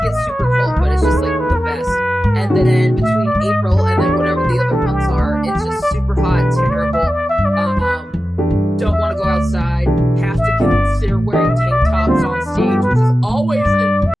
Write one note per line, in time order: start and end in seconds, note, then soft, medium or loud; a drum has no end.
0.02 0.25 A1 medium
0.07 0.31 D#5 medium
0.27 0.46 C#5 medium
0.27 muted upright bass stroke soft
0.39 0.75 B1 medium
0.44 0.68 B4 medium
0.67 0.82 D#4 medium
0.76 1.12 C#2 medium
0.81 1.03 F#4 medium
1.02 1.49 A3 medium
1.02 1.49 D#4 medium
1.02 1.48 E4 medium
1.02 1.49 G#4 medium
1.02 1.19 B4 medium
1.12 1.49 D#2 medium
1.18 1.42 C#5 medium
1.40 1.57 B4 loud
1.50 1.86 E2 medium
1.56 1.77 A#4 medium
1.77 2.58 B4 medium
1.87 2.23 F#2 medium
2.24 2.60 G#2 loud
2.50 2.96 D#3 medium
2.50 2.96 G#3 medium
2.50 2.96 C#4 medium
2.50 2.96 F#4 medium
2.61 2.97 B2 medium
2.98 3.34 A2 medium
3.02 3.23 E5 medium
3.26 3.42 D5 medium
3.35 3.71 G#2 medium
3.40 3.62 D#5 loud
3.63 3.79 F#4 medium
3.71 4.07 F#2 loud
3.77 4.02 A4 medium
3.97 4.44 E3 medium
3.97 4.44 A3 medium
3.97 4.44 D4 medium
3.97 4.44 G4 medium
3.97 4.15 C#5 loud
4.08 4.44 E2 medium
4.14 4.35 D5 medium
4.36 4.52 C5 medium
4.44 4.81 B1 medium
4.50 4.72 B4 medium
4.71 5.17 E3 medium
4.71 5.17 A3 soft
4.71 5.17 D4 medium
4.71 5.18 G4 medium
4.71 4.88 A4 medium
4.82 5.17 C2 medium
4.87 5.12 G4 medium
5.11 5.26 B3 medium
5.18 5.54 D2 medium
5.25 5.46 D4 medium
5.46 5.62 G4 medium
5.55 5.78 E2 medium
5.61 5.82 A4 medium
5.79 5.90 D5 loud
5.79 muted upright bass stroke soft
5.91 6.28 C2 medium
6.16 6.64 E3 medium
6.16 6.64 A3 medium
6.16 6.64 D4 medium
6.16 6.64 G4 medium
6.28 6.65 B1 medium
6.33 6.54 B4 medium
6.56 6.72 C5 loud
6.66 7.02 D2 medium
6.71 6.93 D5 medium
6.93 7.09 E5 loud
7.02 7.37 E2 medium
7.08 7.29 D5 medium
7.29 7.47 E5 loud
7.38 7.75 G2 medium
7.45 7.68 D5 medium
7.67 7.78 C5 medium
7.77 8.13 E2 medium
7.81 7.94 B4 medium
8.14 8.49 F2 medium
8.38 8.85 E3 medium
8.38 8.85 A3 medium
8.38 8.85 D4 medium
8.38 8.85 G4 medium
8.51 8.86 G2 medium
8.87 9.23 E2 medium
8.92 9.12 E5 medium
9.13 9.47 D5 medium
9.23 9.60 D2 medium
9.61 9.97 C2 medium
9.86 10.32 E3 medium
9.86 10.33 A3 medium
9.86 10.33 D4 medium
9.86 10.33 G4 medium
9.97 10.33 B1 medium
10.34 10.70 A1 medium
10.39 10.63 E5 loud
10.60 10.71 D3 medium
10.60 10.71 G3 medium
10.60 10.71 C4 medium
10.60 10.71 F4 medium
10.60 10.97 D5 medium
10.71 11.07 G1 medium
11.08 11.31 A1 medium
11.32 11.44 E3 medium
11.32 11.44 A3 medium
11.32 11.44 D4 medium
11.32 11.44 G4 medium
11.32 11.51 D#5 medium
11.32 muted upright bass stroke soft
11.45 11.81 B1 medium
11.50 11.70 E5 medium
11.71 11.87 D5 loud
11.81 12.17 D2 medium
11.86 12.08 E5 medium
12.07 12.18 D3 medium
12.07 12.18 G3 medium
12.07 12.18 C4 medium
12.07 12.18 F4 medium
12.07 12.24 C5 medium
12.19 12.54 E2 medium
12.23 12.45 B4 medium
12.46 12.61 D4 medium
12.55 12.90 G2 medium
12.55 12.78 F3 medium
12.55 12.79 B3 medium
12.55 12.78 E4 medium
12.55 12.78 A4 medium
12.59 12.81 G4 medium
12.83 12.93 B4 medium
12.91 13.27 B2 medium
12.96 13.09 A4 medium
13.28 13.64 A2 medium
13.55 14.08 D5 medium
13.65 14.01 G2 medium
14.02 14.14 F2 medium
14.07 14.14 E5 medium